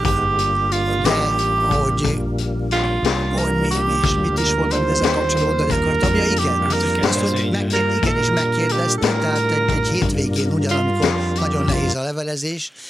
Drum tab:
HH |xxxxxxxxxxxx|xxxxxxxxxxxx|xxxxxxxxxxxx|
SD |---o----oo--|---o-----o--|---o-----o--|
BD |o----oo-----|o----oo-----|o----oo----o|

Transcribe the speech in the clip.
De ahogy hogy mi, mi is, mit is volt, amit ezzel kapcsolatban mondani akartam. Ja, igen. Hát, hogy Azt, hogy megkérd, igen, és megkérdezte, tehát egy, egy hétvégén ugyan, amikor nagyon nehéz a levelezés,